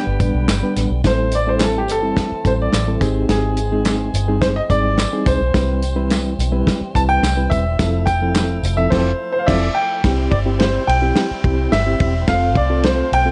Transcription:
Already playing: tonewheel organ D3 G3 B3, horn section B3 D4 G4 B4, grand piano G5
0.07 fingered electric bass G1
0.20 fingered electric bass A1, reed electric piano G3 B3 D4 B4, kick, closed hi-hat, tambourine
0.35 fingered electric bass B1
0.48 fingered electric bass G1, snare, clap, closed hi-hat, tambourine
0.63 reed electric piano G3 B3 D4 B4
0.76 fingered electric bass A1, snare, closed hi-hat, tambourine
0.90 fingered electric bass B1
1.04 fingered electric bass A1, tonewheel organ E3 A3 C4, reed electric piano G3 C4 E4 A4, grand piano C5, kick, snare, closed hi-hat, tambourine
1.31 grand piano D5, closed hi-hat, tambourine
1.47 reed electric piano G3 C4 E4 A4, grand piano C5
1.59 grand piano G#4, snare, clap, closed hi-hat, tambourine
1.64 grand piano A4
1.78 grand piano G4
1.88 fingered electric bass G1, grand piano A4, closed hi-hat, tambourine
2.03 reed electric piano G3 C4 E4 A4
2.17 kick, snare, closed hi-hat
2.32 muted fingered electric bass stroke
2.45 fingered electric bass A1, reed electric piano G3 C4 E4 A4, grand piano C5, kick, closed hi-hat, tambourine
2.62 grand piano D5
2.73 fingered electric bass A1, snare, clap, closed hi-hat, tambourine
2.88 reed electric piano G3 C4 E4 A4
3.01 fingered electric bass G#1, tonewheel organ G#3, reed electric piano C4 D#4 G4 G#4, kick, snare, closed hi-hat, tambourine
3.29 fingered electric bass G#1, grand piano G#4, snare, closed hi-hat, tambourine
3.57 closed hi-hat, tambourine
3.72 reed electric piano G#3 C4 D#4 G#4
3.85 snare, clap, closed hi-hat, tambourine
4.14 fingered electric bass G1, closed hi-hat, tambourine
4.28 reed electric piano G3 C4 D#4 G#4
4.42 grand piano C5, kick, snare, closed hi-hat, tambourine
4.56 grand piano D#5
4.70 fingered electric bass G#1, reed electric piano G3 C4 D#4 G#4, grand piano D5, kick, closed hi-hat, tambourine
4.98 snare, clap, closed hi-hat, tambourine
5.13 reed electric piano G3 C4 D#4 G#4
5.26 fingered electric bass C2, grand piano C5, kick, snare, closed hi-hat, tambourine
5.41 fingered electric bass B1
5.54 fingered electric bass C2, tonewheel organ E3 G3, reed electric piano G3 C4 E4 B4, kick, snare, closed hi-hat, tambourine
5.82 closed hi-hat, tambourine
5.96 reed electric piano G3 C4 E4 B4
6.10 snare, clap, closed hi-hat, tambourine
6.39 fingered electric bass B1, closed hi-hat, tambourine
6.52 reed electric piano G3 C4 E4 B4
6.67 kick, snare, closed hi-hat, tambourine
6.81 muted fingered electric bass stroke
6.95 fingered electric bass C2, reed electric piano G3 C4 E4 B4, grand piano A5, kick, closed hi-hat, tambourine
7.09 grand piano G5
7.22 fingered electric bass C2, snare, clap, closed hi-hat, tambourine
7.37 reed electric piano G3 C4 E4 B4
7.50 fingered electric bass E1, grand piano E5, kick, closed hi-hat, tambourine
7.79 fingered electric bass F1, reed electric piano F3 C4 E4 A4, tonewheel organ F3 A3 E4, kick, snare, closed hi-hat, tambourine
8.06 grand piano G5, kick, closed hi-hat, tambourine
8.22 reed electric piano F3 C4 E4 A4
8.35 snare, clap, closed hi-hat, tambourine
8.63 fingered electric bass F1, closed hi-hat, tambourine
8.77 reed electric piano F3 C4 E4 A4, grand piano E5
8.90 fingered electric bass F1, reed electric piano F3 C4 E4 A4, grand piano C5, kick, snare, crash
9.32 grand piano C5
9.39 grand piano F5
9.46 fingered electric bass F1, reed electric piano F3 C4 E4 A4, grand piano D5 E5, kick, snare, crash
9.75 grand piano G5
10.04 fingered electric bass C2, tonewheel organ G3 C4 E4, reed electric piano C4 E4 G4, kick, snare, ride
10.31 fingered electric bass G1, grand piano D5, kick, ride
10.46 reed electric piano C4 E4 G4
10.59 grand piano C5, snare, ride
10.87 fingered electric bass B1, grand piano G5, ride
11.02 reed electric piano C4 E4 G4
11.16 snare, ride
11.31 muted fingered electric bass stroke
11.44 fingered electric bass C2, reed electric piano C4 E4 G4, kick, ride
11.72 fingered electric bass G1, grand piano E5, snare, ride
11.86 reed electric piano C4 E4 G4
12.00 fingered electric bass E1, kick, ride
12.27 fingered electric bass F1, tonewheel organ A3 F4, reed electric piano C4 F4 A4, grand piano F5, kick, snare, ride
12.55 fingered electric bass C2, grand piano D5, kick, ride
12.70 reed electric piano C4 F4 A4
12.83 grand piano C5, snare, ride
13.12 fingered electric bass B1, grand piano G5, ride
13.25 reed electric piano C4 F4 A4

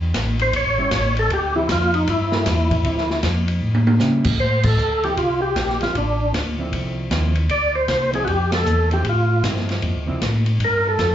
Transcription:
Already playing: tonewheel organ E2
0.14 tonewheel organ A1, kick, snare, hi-hat pedal, ride
0.39 tonewheel organ C5, ride
0.53 tonewheel organ A#1 C#5, kick, ride
0.66 tonewheel organ A1
0.78 tonewheel organ G1, hollow-body jazz guitar G3 C#4 E4
0.91 tonewheel organ A1, kick, snare, hi-hat pedal, ride
1.17 tonewheel organ A4, ride
1.30 tonewheel organ D2 G4, kick, ride
1.55 hollow-body jazz guitar D3 F3 C4 E4, tonewheel organ E4
1.69 tonewheel organ F2 F4, kick, snare, hi-hat pedal, ride
1.94 tonewheel organ D#4, ride
2.07 tonewheel organ G2 E4, kick, ride
2.32 hollow-body jazz guitar G3 A#3 F4 A4, snare
2.46 tonewheel organ E2, kick, snare, hi-hat pedal, ride
2.71 kick, ride
2.85 tonewheel organ D2, hollow-body jazz guitar D3 F3 C4 E4, kick, ride
2.98 snare
3.10 snare
3.23 tonewheel organ F2, kick, snare, hi-hat pedal, ride
3.48 ride
3.62 tonewheel organ A2
3.75 high tom
3.87 high tom
4.00 tonewheel organ C#3, hollow-body jazz guitar G3 C#4 E4, snare, hi-hat pedal
4.25 tonewheel organ C#3, kick, crash
4.39 tonewheel organ A2 C5, kick
4.63 tonewheel organ A4, kick, crash
4.78 tonewheel organ D2, hi-hat pedal
5.03 hollow-body jazz guitar D3 F3 C4 E4, tonewheel organ G4, ride
5.17 tonewheel organ C2 F4, kick, ride
5.42 tonewheel organ G4
5.56 tonewheel organ A#1, kick, snare, hi-hat pedal, ride
5.70 snare
5.80 tonewheel organ A#1 F4, hollow-body jazz guitar D3 F3 C4 E4, snare, ride
5.95 tonewheel organ A1 D4, kick, ride
6.34 tonewheel organ D2, kick, snare, hi-hat pedal, ride
6.59 hollow-body jazz guitar D3 F3 C4 E4
6.72 tonewheel organ C2, kick, ride
7.11 tonewheel organ D#2, hollow-body jazz guitar D3 F3 C4 E4, kick, snare, hi-hat pedal, ride
7.35 ride
7.49 tonewheel organ D2 D5, kick, ride
7.75 tonewheel organ C5
7.88 tonewheel organ C2, kick, snare, hi-hat pedal, ride
8.13 hollow-body jazz guitar D3 F3 C4 E4, tonewheel organ G#4, ride
8.25 tonewheel organ F2 F#4 G4, kick, ride
8.52 tonewheel organ A4, snare, ride
8.66 tonewheel organ E2, hi-hat pedal
8.91 hollow-body jazz guitar D3 F3 C4 E4, tonewheel organ G4, ride
9.05 tonewheel organ A2, kick, ride
9.09 tonewheel organ F4
9.44 tonewheel organ G2, hollow-body jazz guitar D3 F3 C4 E4, kick, snare, hi-hat pedal, ride
9.57 snare
9.69 snare, ride
9.82 tonewheel organ F2, kick, ride
9.96 tonewheel organ D2
10.07 tonewheel organ C2, hollow-body jazz guitar D3 F3 C4 E4
10.21 tonewheel organ A2, kick, snare, hi-hat pedal, ride
10.46 ride
10.60 tonewheel organ G2, kick, ride
10.64 tonewheel organ A#4
10.89 tonewheel organ A4
10.99 tonewheel organ F2, kick, snare, hi-hat pedal, ride

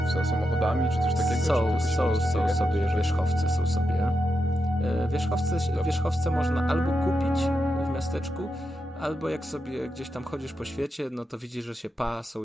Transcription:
Already playing: synth drone E2 B2, ambient pad G#3 D#4 A#4, synth texture F#5
6.28 duduk B3
6.86 duduk C#4
8.05 synth drone E2, duduk B3, ambient pad E4
10.02 ambient pad B4
10.42 duduk A3

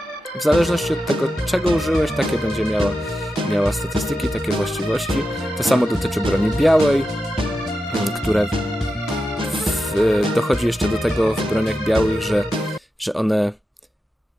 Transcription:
Already playing: tonewheel organ D5
0.25 tonewheel organ C5
0.51 fingered electric bass D#2, horn section C4 C5, upright piano D#4 G4 A#4, tonewheel organ A#4, violin section D#5 D#6, kick, snare, crash, tambourine
0.79 fingered electric bass A#1, horn section A#3 A#4, closed hi-hat, tambourine
1.08 fingered electric bass D#3, clean electric guitar D#4 G4 A#4 D#5, upright piano D#4 G4 A#4, tonewheel organ A#4, snare, clap, closed hi-hat, tambourine
1.37 fingered electric bass A#1, tonewheel organ C5, kick, closed hi-hat
1.65 fingered electric bass D#2, horn section C4 C5, upright piano D#4 G4 C5, tonewheel organ D#5, kick, snare, closed hi-hat, tambourine
1.93 horn section A#3 A#4, tonewheel organ D5, kick, closed hi-hat, tambourine
2.09 fingered electric bass D2, closed hi-hat
2.22 fingered electric bass D2, clean electric guitar D#4 G4 A#4 D#5, upright piano D#4 G4 A#4, tonewheel organ C5, snare, clap, closed hi-hat, tambourine
2.50 fingered electric bass D2, closed hi-hat, tambourine
2.65 closed hi-hat
2.79 fingered electric bass D#2, upright piano D#4 G4 A#4, tonewheel organ A#4, kick, snare, closed hi-hat, tambourine
3.08 fingered electric bass A#1, closed hi-hat, tambourine
3.36 fingered electric bass D#3, clean electric guitar D#4 G4 A#4 D#5, upright piano D#4 G4 C5, tonewheel organ C5, snare, clap, closed hi-hat, tambourine
3.65 fingered electric bass A#1, tonewheel organ A#4, kick, closed hi-hat
3.95 fingered electric bass D2, upright piano D#4 G4 A#4, tonewheel organ A#4, kick, snare, closed hi-hat
4.22 kick, closed hi-hat, tambourine
4.37 fingered electric bass D#2, closed hi-hat
4.51 fingered electric bass G#1, clean electric guitar D#4 G4 A#4 D#5, upright piano D#4 G4 C5, tonewheel organ G4, snare, clap, closed hi-hat, tambourine
4.79 fingered electric bass A1, tonewheel organ D#5, snare, closed hi-hat, tambourine
4.95 closed hi-hat
5.07 fingered electric bass A#1, horn section C4 C5, upright piano D4 F4 A#4, tonewheel organ C5, violin section F5 F6, kick, snare, closed hi-hat, tambourine
5.37 fingered electric bass F2, horn section A#3 A#4, closed hi-hat, tambourine
5.65 fingered electric bass A#2, clean electric guitar D4 F4 A#4 D5, upright piano D4 F4 A#4, tonewheel organ A#4, snare, clap, closed hi-hat, tambourine
5.94 fingered electric bass F2, tonewheel organ A#4, kick, closed hi-hat, tambourine
6.24 fingered electric bass A#1, horn section C4 C5, upright piano D4 F4 A#4, kick, snare, closed hi-hat, tambourine
6.52 horn section A#3 A#4, kick, closed hi-hat, tambourine
6.66 fingered electric bass G#1, closed hi-hat
6.79 fingered electric bass G#1, clean electric guitar D4 F4 A#4 D5, upright piano D4 F4 A#4, tonewheel organ C5, snare, clap, closed hi-hat, tambourine
7.08 fingered electric bass A1, closed hi-hat, tambourine
7.24 closed hi-hat
7.38 fingered electric bass A#1, upright piano D4 F4 A#4, tonewheel organ D5, kick, snare, closed hi-hat, tambourine
7.65 fingered electric bass F2, tonewheel organ F5, closed hi-hat, tambourine
7.94 fingered electric bass A#2, clean electric guitar D4 F4 A#4 D5, upright piano D4 F4 C5, snare, clap, closed hi-hat, tambourine
8.23 fingered electric bass F2, kick, closed hi-hat
8.52 fingered electric bass G#2, upright piano D4 F4 A#4, kick, snare, closed hi-hat
8.79 violin section D5 D6, kick, closed hi-hat, tambourine
8.95 fingered electric bass A#2
9.08 fingered electric bass C#2, clean electric guitar D4 F4 A#4 D5, upright piano D4 F4 G#4, snare, clap, tambourine
9.37 fingered electric bass D2, snare, tambourine
9.41 tonewheel organ C5
9.53 snare
9.60 tonewheel organ A4
9.66 fingered electric bass D#2, horn section C4 C5, upright piano D#4 G4 A#4, tonewheel organ A#4, violin section D#5 D#6, kick, snare, closed hi-hat, tambourine
9.95 fingered electric bass A#1, horn section A#3 A#4, closed hi-hat, tambourine
10.23 fingered electric bass D#3, clean electric guitar D#4 G4 A#4 D#5, upright piano D#4 G4 A#4, tonewheel organ A#4, snare, clap, closed hi-hat, tambourine
10.52 fingered electric bass A#1, tonewheel organ C5, kick, closed hi-hat
10.80 fingered electric bass D#2, horn section C4 C5, upright piano D#4 G4 C5, tonewheel organ D#5, kick, snare, closed hi-hat
11.09 horn section A#3 A#4, tonewheel organ D5, kick, closed hi-hat, tambourine
11.25 fingered electric bass D2
11.32 tonewheel organ D5
11.37 fingered electric bass D2, clean electric guitar D#4 G4 A#4 D#5, upright piano D#4 G4 C5, tonewheel organ C5, snare, clap, closed hi-hat, tambourine
11.66 fingered electric bass D2, snare, closed hi-hat, tambourine
11.95 fingered electric bass D#2, upright piano D#4 G4 A#4, tonewheel organ A#4, kick, snare, closed hi-hat, tambourine
12.24 fingered electric bass A#1, closed hi-hat, tambourine
12.52 fingered electric bass D#3, clean electric guitar D#4 G4 A#4 D#5, upright piano D#4 G4 A#4, tonewheel organ C5, snare, clap, closed hi-hat, tambourine

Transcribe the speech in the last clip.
W zależności od tego, czego użyłeś, takie będzie miała, miała statystyki, takie właściwości. To samo dotyczy broni białej, mm, które w, dochodzi jeszcze do tego w broniach białych, że że one